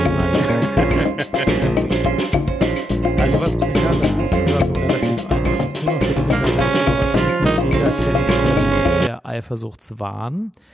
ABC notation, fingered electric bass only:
X:1
M:4/4
L:1/16
Q:1/4=106
K:Bbdor
V:1 name="Fingered electric bass" clef=bass
F,,3 B,, z B,,,2 z3 B,,, B,,,2 B,,,2 z | z2 B,,, z B,,,4 B,,,2 B,,,2 G,,,2 F,,2- | F,,3 B,, z B,,,2 z3 B,,, B,,,2 B,,,2 z | z2 B,,, z B,,,4 B,,,2 B,,,2 G,,,2 F,,2 |]